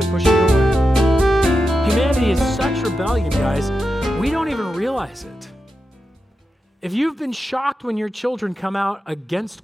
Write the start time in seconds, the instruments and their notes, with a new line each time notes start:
Already playing: upright bass F2, nylon-string guitar F3
0.01 closed hi-hat
0.25 nylon-string guitar A3 E4 G4, tenor saxophone A4, kick, cross-stick, closed hi-hat, shaker
0.48 upright bass C2, nylon-string guitar C3, tenor saxophone G4, kick, closed hi-hat, shaker
0.72 upright bass C2, tenor saxophone C4, closed hi-hat, shaker
0.95 nylon-string guitar A3 E4 G4, cross-stick, closed hi-hat, shaker
0.99 tenor saxophone E4
1.19 upright bass A1, tenor saxophone G4, kick, closed hi-hat, shaker
1.42 upright bass D2, nylon-string guitar D3 F3 C4 E4, tenor saxophone F4, kick, closed hi-hat, shaker
1.67 tenor saxophone E4, closed hi-hat, shaker
1.90 nylon-string guitar F3 C4 E4, tenor saxophone D4, cross-stick, closed hi-hat, shaker
2.13 tenor saxophone B3, kick, closed hi-hat, shaker
2.36 upright bass A1, nylon-string guitar A2, kick, closed hi-hat, shaker
2.41 tenor saxophone C4
2.60 upright bass A1, nylon-string guitar F3 C4 E4, cross-stick, closed hi-hat, shaker
2.85 closed hi-hat
3.07 upright bass D2, kick, closed hi-hat, shaker
3.31 upright bass G1, nylon-string guitar G2 F3 A#3 C4, kick, cross-stick, closed hi-hat, shaker
3.35 tenor saxophone D4
3.55 tenor saxophone G4, closed hi-hat, shaker
3.79 tenor saxophone A#4, closed hi-hat
4.01 nylon-string guitar F3 A#3 C4, tenor saxophone G#4, kick, cross-stick, closed hi-hat, shaker
4.26 upright bass D2, nylon-string guitar D3, kick, closed hi-hat, shaker
4.30 tenor saxophone A4
4.48 upright bass D2, nylon-string guitar F3 A#3 C4, tenor saxophone A#4, closed hi-hat, shaker
4.74 tenor saxophone G4, cross-stick, closed hi-hat
4.97 upright bass A#1, tenor saxophone F4, kick, closed hi-hat, shaker
5.20 upright bass C2, nylon-string guitar C3 G3 A#3 E4, tenor saxophone E4, kick, closed hi-hat, shaker
5.45 tenor saxophone D4, closed hi-hat, shaker
5.68 tenor saxophone C4, cross-stick, closed hi-hat, shaker
5.91 nylon-string guitar G3 A#3 E4, tenor saxophone B3, closed hi-hat, shaker
6.15 nylon-string guitar G2, upright bass G2, tenor saxophone A#3, kick, closed hi-hat, shaker
6.39 upright bass G2, tenor saxophone E3, cross-stick, closed hi-hat, shaker
6.62 nylon-string guitar G3 A#3 E4, closed hi-hat
6.86 upright bass C2, closed hi-hat, shaker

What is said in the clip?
it pushed it away. Humanity is such rebellion, guys, we don't even realize it. If you've been shocked when your children come out against